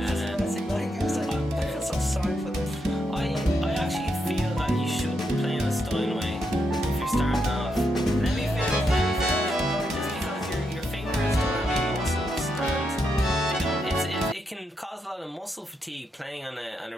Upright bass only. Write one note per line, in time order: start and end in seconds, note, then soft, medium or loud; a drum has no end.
0.08 0.38 E2 loud
0.39 0.68 F#2 medium
0.69 0.99 G2 medium
1.00 1.30 F#2 medium
1.31 1.61 D2 medium
1.62 1.91 B1 medium
1.92 2.22 C#2 medium
2.23 2.41 E2 medium
2.42 muted upright bass stroke soft
2.54 2.83 D2 medium
2.84 3.14 D#2 medium
3.16 3.45 C#2 medium
3.46 3.75 D2 medium
3.77 3.95 E2 medium
3.96 muted upright bass stroke soft
4.07 4.37 F#2 medium
4.38 4.68 A2 medium
4.68 4.98 G#2 medium
4.99 5.29 F#2 medium
5.29 5.59 C#3 medium
5.59 5.90 G#2 medium
5.91 6.21 F#2 medium
6.21 6.32 E2 medium
6.32 6.41 C#2 medium
6.41 6.51 A1 medium
6.52 6.82 D#2 medium
6.83 7.01 C#2 medium
7.02 muted upright bass stroke soft
7.13 7.43 G#1 medium
7.44 7.74 B1 medium
7.75 8.05 C#2 medium
8.06 8.36 G#1 loud
8.37 8.67 A1 medium
8.68 8.97 C#2 medium
8.98 9.16 F#2 medium
9.18 muted upright bass stroke soft
9.29 9.59 E2 medium
9.60 9.78 C#2 medium
9.79 muted upright bass stroke soft
9.90 10.20 E2 loud
10.21 10.51 F#2 medium
10.52 10.82 C#2 medium
10.83 11.13 B1 medium
11.14 11.43 G#1 loud
11.44 11.74 A1 medium
11.76 12.05 B1 loud
12.06 12.24 E2 medium
12.25 muted upright bass stroke soft
12.37 12.66 D2 medium
12.68 12.97 D#2 medium
12.98 13.28 C2 loud
13.29 13.58 D2 medium
13.60 13.89 E2 loud
13.91 14.20 F#2 medium
14.21 14.32 A2 loud